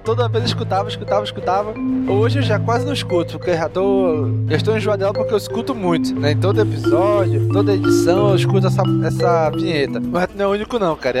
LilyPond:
\new Staff \with { instrumentName = "Marimba" } { \time 6/8 \key a \minor \tempo 4. = 59 << { r4. c''4 r8 | r2. | r4. c''4 r8 | r4 f'8 r4 f'8 |
r4. b'4 r8 | } \\ { a,8 e8 b'4 b'8 c'8 | a,8 e8 b'8 c''8 b'8 c'8 | a,8 e8 g'4 g'8 c'8 | a,8 e'8 e'8 a,8 d'8 d'8 |
c8 g8 e'4 e'8 b8 | } >> }